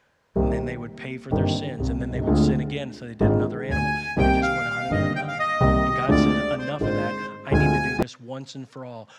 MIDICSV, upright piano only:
0, 0, Header, 1, 2, 480
1, 0, Start_track
1, 0, Key_signature, -3, "minor"
1, 0, Tempo, 477327
1, 360, Time_signature, 4, 2, 24, 8
1, 8070, End_track
2, 0, Start_track
2, 0, Title_t, "Upright piano"
2, 0, Program_c, 0, 0
2, 358, Note_on_c, 0, 58, 48
2, 359, Note_on_c, 0, 51, 53
2, 361, Note_on_c, 0, 48, 64
2, 362, Note_on_c, 0, 36, 64
2, 362, Note_on_c, 0, 60, 48
2, 363, Note_on_c, 0, 67, 55
2, 562, Note_off_c, 0, 51, 0
2, 562, Note_off_c, 0, 58, 0
2, 563, Note_off_c, 0, 48, 0
2, 564, Note_off_c, 0, 36, 0
2, 564, Note_off_c, 0, 60, 0
2, 564, Note_off_c, 0, 67, 0
2, 1320, Note_on_c, 0, 51, 58
2, 1323, Note_on_c, 0, 31, 65
2, 1323, Note_on_c, 0, 58, 49
2, 1326, Note_on_c, 0, 43, 59
2, 1326, Note_on_c, 0, 60, 47
2, 1326, Note_on_c, 0, 67, 59
2, 1523, Note_off_c, 0, 51, 0
2, 1524, Note_off_c, 0, 31, 0
2, 1524, Note_off_c, 0, 58, 0
2, 1526, Note_off_c, 0, 43, 0
2, 1526, Note_off_c, 0, 60, 0
2, 1526, Note_off_c, 0, 67, 0
2, 1809, Note_on_c, 0, 36, 46
2, 1812, Note_on_c, 0, 48, 47
2, 2005, Note_off_c, 0, 36, 0
2, 2007, Note_off_c, 0, 48, 0
2, 2099, Note_on_c, 0, 35, 38
2, 2159, Note_off_c, 0, 35, 0
2, 2165, Note_on_c, 0, 36, 47
2, 2221, Note_off_c, 0, 36, 0
2, 2225, Note_on_c, 0, 37, 55
2, 2281, Note_off_c, 0, 37, 0
2, 2285, Note_on_c, 0, 56, 52
2, 2286, Note_on_c, 0, 38, 67
2, 2286, Note_on_c, 0, 50, 70
2, 2288, Note_on_c, 0, 60, 51
2, 2292, Note_on_c, 0, 65, 64
2, 2481, Note_off_c, 0, 38, 0
2, 2481, Note_off_c, 0, 56, 0
2, 2482, Note_off_c, 0, 50, 0
2, 2482, Note_off_c, 0, 60, 0
2, 2484, Note_off_c, 0, 65, 0
2, 3222, Note_on_c, 0, 50, 51
2, 3223, Note_on_c, 0, 32, 63
2, 3224, Note_on_c, 0, 56, 54
2, 3224, Note_on_c, 0, 60, 53
2, 3225, Note_on_c, 0, 44, 71
2, 3230, Note_on_c, 0, 65, 67
2, 3428, Note_off_c, 0, 50, 0
2, 3429, Note_off_c, 0, 32, 0
2, 3429, Note_off_c, 0, 56, 0
2, 3430, Note_off_c, 0, 44, 0
2, 3430, Note_off_c, 0, 60, 0
2, 3433, Note_off_c, 0, 65, 0
2, 3707, Note_on_c, 0, 38, 45
2, 3708, Note_on_c, 0, 50, 47
2, 3913, Note_off_c, 0, 38, 0
2, 3914, Note_off_c, 0, 50, 0
2, 4186, Note_on_c, 0, 51, 61
2, 4191, Note_on_c, 0, 48, 68
2, 4192, Note_on_c, 0, 36, 67
2, 4193, Note_on_c, 0, 58, 51
2, 4194, Note_on_c, 0, 60, 53
2, 4194, Note_on_c, 0, 67, 65
2, 4394, Note_off_c, 0, 51, 0
2, 4397, Note_off_c, 0, 36, 0
2, 4397, Note_off_c, 0, 48, 0
2, 4398, Note_off_c, 0, 58, 0
2, 4398, Note_off_c, 0, 60, 0
2, 4398, Note_off_c, 0, 67, 0
2, 4924, Note_on_c, 0, 31, 47
2, 4924, Note_on_c, 0, 58, 34
2, 4926, Note_on_c, 0, 51, 38
2, 4928, Note_on_c, 0, 43, 49
2, 4929, Note_on_c, 0, 60, 33
2, 4930, Note_on_c, 0, 67, 41
2, 5126, Note_off_c, 0, 31, 0
2, 5126, Note_off_c, 0, 58, 0
2, 5127, Note_off_c, 0, 51, 0
2, 5128, Note_off_c, 0, 43, 0
2, 5129, Note_off_c, 0, 60, 0
2, 5129, Note_off_c, 0, 67, 0
2, 5636, Note_on_c, 0, 51, 60
2, 5638, Note_on_c, 0, 58, 55
2, 5638, Note_on_c, 0, 60, 61
2, 5639, Note_on_c, 0, 36, 66
2, 5640, Note_on_c, 0, 48, 73
2, 5644, Note_on_c, 0, 67, 70
2, 5842, Note_off_c, 0, 51, 0
2, 5843, Note_off_c, 0, 36, 0
2, 5843, Note_off_c, 0, 58, 0
2, 5843, Note_off_c, 0, 60, 0
2, 5844, Note_off_c, 0, 48, 0
2, 5846, Note_off_c, 0, 67, 0
2, 6119, Note_on_c, 0, 50, 73
2, 6120, Note_on_c, 0, 38, 70
2, 6121, Note_on_c, 0, 56, 53
2, 6125, Note_on_c, 0, 60, 52
2, 6125, Note_on_c, 0, 65, 65
2, 6323, Note_off_c, 0, 38, 0
2, 6323, Note_off_c, 0, 56, 0
2, 6325, Note_off_c, 0, 50, 0
2, 6326, Note_off_c, 0, 60, 0
2, 6326, Note_off_c, 0, 65, 0
2, 6845, Note_on_c, 0, 50, 38
2, 6845, Note_on_c, 0, 60, 35
2, 6846, Note_on_c, 0, 56, 36
2, 6847, Note_on_c, 0, 44, 48
2, 6847, Note_on_c, 0, 65, 46
2, 6850, Note_on_c, 0, 32, 47
2, 7045, Note_off_c, 0, 50, 0
2, 7045, Note_off_c, 0, 56, 0
2, 7045, Note_off_c, 0, 60, 0
2, 7046, Note_off_c, 0, 44, 0
2, 7046, Note_off_c, 0, 65, 0
2, 7047, Note_off_c, 0, 32, 0
2, 7557, Note_on_c, 0, 50, 73
2, 7560, Note_on_c, 0, 56, 60
2, 7562, Note_on_c, 0, 38, 75
2, 7565, Note_on_c, 0, 60, 54
2, 7565, Note_on_c, 0, 65, 67
2, 7760, Note_off_c, 0, 50, 0
2, 7760, Note_off_c, 0, 56, 0
2, 7761, Note_off_c, 0, 38, 0
2, 7763, Note_off_c, 0, 60, 0
2, 7763, Note_off_c, 0, 65, 0
2, 8031, Note_on_c, 0, 51, 66
2, 8032, Note_on_c, 0, 57, 53
2, 8033, Note_on_c, 0, 60, 52
2, 8034, Note_on_c, 0, 65, 69
2, 8035, Note_on_c, 0, 53, 73
2, 8036, Note_on_c, 0, 41, 68
2, 8070, Note_off_c, 0, 41, 0
2, 8070, Note_off_c, 0, 51, 0
2, 8070, Note_off_c, 0, 53, 0
2, 8070, Note_off_c, 0, 57, 0
2, 8070, Note_off_c, 0, 60, 0
2, 8070, Note_off_c, 0, 65, 0
2, 8070, End_track
0, 0, End_of_file